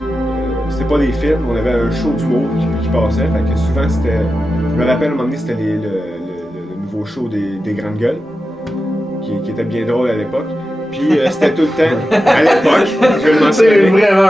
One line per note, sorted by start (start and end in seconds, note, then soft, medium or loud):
0.00 2.23 A1 medium
0.00 14.05 E3 medium
0.00 3.38 C4 medium
0.00 3.38 G4 medium
0.00 3.38 C5 medium
0.20 5.07 A3 medium
2.28 5.01 D2 medium
2.52 6.30 D4 medium
2.85 6.55 A4 medium
3.53 7.27 D5 medium
5.29 10.54 G3 medium
5.57 14.05 G4 medium
5.80 14.05 C4 medium
5.96 14.05 C5 medium
11.01 14.05 A3 medium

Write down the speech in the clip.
euh, c'était pas des films, on avait un show d'humour qui, qui passait, fait que souvent c'était, je me rappelle à un moment donné, c'était le, le- nouveau show des, des Grandes Gueules, qui, qui était bien drôle à l'époque. Puis euh, c'était tout le temps, à l'époque, je vais le C'est vraiment